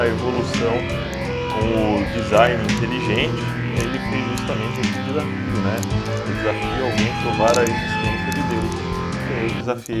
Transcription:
Already playing: F1 F2 C3 F3
0.00 C#5, low conga
0.12 C#5
0.18 F2 C3 F3 D5, closed hi-hat, high conga
0.37 low conga
0.53 C2 F2 C3 F3 E5, snare, closed hi-hat
0.89 D5, closed hi-hat, high conga, low conga
1.09 C#5, high conga
1.25 C3 F3 B4, closed hi-hat, low conga
1.44 low conga
1.61 E1 E2 B2 E3, kick, closed hi-hat, high conga
1.92 D5
1.97 B2 E3 C#5, closed hi-hat, low conga
2.33 E2 B2 E3 D5, closed hi-hat, high conga, low conga
2.51 C#5, low conga
2.62 C#5
2.69 B1 E2 B2 E3 B4, snare, closed hi-hat
3.04 closed hi-hat, high conga, low conga
3.40 B2 E3, closed hi-hat
3.58 low conga
3.75 C2 C3 G3 C4, kick, closed hi-hat, high conga
4.12 G3 C4, closed hi-hat, low conga
4.47 C3 G3 C4, closed hi-hat, high conga, low conga
4.67 low conga
4.83 G2 C3 G3 C4, snare, closed hi-hat
5.20 closed hi-hat, high conga, low conga
5.54 G3 C4, closed hi-hat
5.73 low conga
5.90 A1 A2 E3 A3 E5, kick, closed hi-hat, high conga
6.10 D5
6.26 E3 A3 E5, closed hi-hat, low conga
6.47 G#5
6.60 A2 E3 A3, closed hi-hat, low conga
6.65 F#5
6.81 low conga
6.86 E5
6.97 E2 A2 E3 A3, snare, closed hi-hat
7.02 G#5
7.33 closed hi-hat, high conga, low conga
7.38 A5
7.68 E3 A3 A5, closed hi-hat
7.88 low conga
8.04 F1 F2 C3 F3, kick, closed hi-hat, high conga, low conga
8.40 C3 F3, closed hi-hat, low conga
8.76 F2 C3 F3, closed hi-hat, high conga
8.95 low conga
9.12 C2 F2 C3 F3, closed hi-hat
9.49 closed hi-hat, high conga, low conga

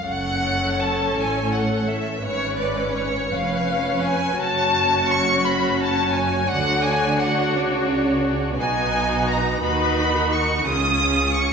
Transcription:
0.04 F#1 F#2 C#4 A4 C#5 F#5
0.80 A5
1.15 A1 A2 G#5
1.52 F#5
1.87 E5
2.20 G#1 G#2 C#4 B4 C#5
2.57 D5
2.94 C#5
3.30 F1 F2 C#4 B4 C#5 F5
4.04 G#5
4.37 F#1 F#2 C#4 F#4 C#5 A5
5.09 C#6
5.44 B5
5.80 A5
6.14 G#5
6.48 D2 D3 D4 F#4 C#5 F#5
6.83 G#5
7.20 F#5
7.54 C#2 C#3
8.58 B1 B2 D#4 F#4 B4 G#5
9.27 A#5
9.62 D#2 D#3 D#4 F#4 B4 B5
10.14 A#4
10.31 C#6
10.65 C#2 C#3 C#4 F4 G#4 D#6
11.35 C#6

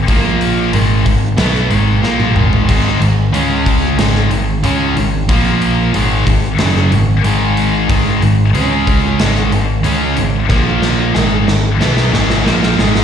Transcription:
0.06 A#1 A#2 F3 A#3, kick, open hi-hat
0.41 open hi-hat
0.72 G#1 G#2 D#3 G#3, open hi-hat
1.05 G#1 G#2 D#3, kick, open hi-hat
1.37 B1 B2 F#3 B3, snare, open hi-hat
1.55 snare
1.69 G#1 G#2 D#3 G#3, open hi-hat
2.02 A#1 A#2 F3 A#3, snare
2.20 high tom
2.34 G#1 G#2 D#3 G#3, mid tom
2.53 floor tom
2.67 G#1 G#2 D#3 G#3, kick, open hi-hat, crash
3.00 G#1 G#2 D#3, open hi-hat
3.33 C#2 C#3 G#3 C#4, open hi-hat
3.66 kick, open hi-hat
3.98 G#1 G#2 D#3 G#3, snare, open hi-hat
4.15 snare
4.30 G#1 G#2 D#3, open hi-hat
4.64 C#2 C#3 G#3 C#4, open hi-hat
4.96 G#1 G#2 D#3, open hi-hat
5.29 A#1 A#2 F3 A#3, kick, open hi-hat
5.62 open hi-hat
5.93 G#1 G#2 D#3 G#3, open hi-hat
6.26 G#1 G#2 D#3, kick, open hi-hat
6.59 F#1 F#2 C#3 F#3, snare, open hi-hat
6.76 snare
6.91 G#1 G#2 D#3, open hi-hat
7.24 G#1 G#2 D#3 G#3, open hi-hat
7.57 open hi-hat
7.89 G#1 G#2 D#3 G#3, kick, open hi-hat
8.22 G#1 G#2 D#3, open hi-hat
8.53 C#2 C#3 G#3 C#4, open hi-hat
8.87 kick, open hi-hat
9.18 G#1 G#2 D#3 G#3, snare, open hi-hat
9.36 snare
9.52 G#1 G#2 D#3, open hi-hat
9.84 C#2 C#3 G#3 C#4, open hi-hat
10.16 G#1 G#2 D#3, open hi-hat
10.49 A#1 A#2 F3 A#3, kick, snare
10.82 snare
11.14 G#1 G#2 D#3 G#3, snare
11.46 G#1 G#2 D#3, snare
11.79 B1 B2 F#3 B3, snare
11.97 snare
12.12 G#1 G#2 D#3 G#3, snare
12.30 snare
12.44 A#1 A#2 F3 A#3, snare
12.63 snare
12.77 G#1 G#2 D#3 G#3, snare
12.96 snare

